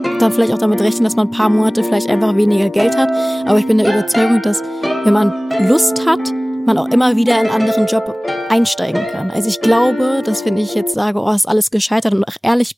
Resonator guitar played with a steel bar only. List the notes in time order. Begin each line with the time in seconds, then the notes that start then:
0.04 F4 D5
2.79 G4 E5
3.85 C5 A5
4.14 A#4 G5
4.83 G4 E5
5.35 D5
5.51 A4 F5
7.30 A4 F5
7.44 G4 E5
7.60 A4 F5
8.28 A#4 G5
8.95 A#4 F5
9.63 D4 A#4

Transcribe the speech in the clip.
dann vielleicht auch damit rechnen, dass man ein paar Monate vielleicht einfach weniger Geld hat. Aber ich bin der Überzeugung, dass wenn man Lust hat, man auch immer wieder in einen anderen Job einsteigen kann. Also ich glaube, dass wenn ich jetzt sage, oh, ist alles gescheitert und auch ehrlich